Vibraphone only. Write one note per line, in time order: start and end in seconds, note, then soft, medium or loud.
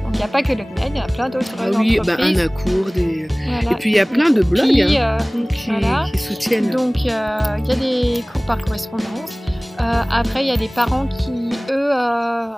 0.00 0.69 F#3 medium
0.00 0.70 F#4 medium
0.00 0.70 A4 medium
0.00 0.71 E5 loud
0.74 1.05 F#3 medium
0.74 1.06 F#4 medium
0.74 1.06 A4 medium
0.74 1.06 E5 loud
1.07 1.37 F#3 medium
1.07 1.37 F#4 medium
1.07 1.38 A4 medium
1.07 1.38 E5 loud
1.38 2.27 F#3 loud
1.38 2.28 F#4 medium
1.38 2.28 A4 medium
1.38 2.29 E5 loud
2.32 3.07 F#3 medium
2.32 3.08 F#4 medium
2.32 3.08 A4 medium
2.32 3.09 E5 loud
3.29 4.17 D4 medium
3.29 4.18 A4 medium
3.29 4.18 C#5 medium
3.29 4.19 F#5 loud
4.24 4.82 D4 medium
4.24 4.83 A4 medium
4.24 4.84 C#5 medium
4.24 4.84 F#5 medium
4.83 5.73 D4 medium
4.83 5.74 A4 medium
4.83 5.74 C#5 medium
4.83 5.75 F#5 loud
5.81 6.10 D4 medium
5.81 6.11 A4 medium
5.81 6.12 C#5 medium
5.81 6.13 F#5 loud
6.12 6.42 D4 medium
6.12 6.43 A4 medium
6.12 6.43 C#5 medium
6.12 6.44 F#5 loud
6.45 7.33 D4 loud
6.45 7.34 A4 medium
6.45 7.34 C#5 medium
6.45 7.35 F#5 loud
7.38 8.13 D4 medium
7.38 8.13 A4 medium
7.38 8.14 C#5 medium
7.38 8.14 F#5 loud
8.33 9.22 F#3 medium
8.33 9.23 F#4 medium
8.33 9.23 A4 medium
8.33 9.24 E5 loud
9.29 9.88 F#3 medium
9.29 9.89 F#4 medium
9.29 9.89 A4 medium
9.29 9.90 E5 loud
9.91 10.80 F#3 medium
9.91 10.80 F#4 medium
9.91 10.81 A4 medium
9.91 10.81 E5 loud
10.85 11.16 F#3 medium
10.85 11.16 F#4 medium
10.85 11.17 A4 medium
10.85 11.17 E5 loud
11.17 11.47 F#3 medium
11.17 11.48 F#4 medium
11.17 11.48 A4 medium
11.17 11.49 E5 loud
11.49 11.70 F#3 loud
11.49 11.70 F#4 medium
11.49 11.70 A4 medium
11.49 11.70 E5 loud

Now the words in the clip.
Donc il n'y a pas que le CNED, il y a plein d'autres Ah oui, bah, entreprises. un accours, des... Voilà, Et puis il y a plein de cours blogs hein, euh, qui, voilà. qui soutiennent. Donc, euh, il y a des cours par correspondance. Euh, après, il y a des parents qui, eux,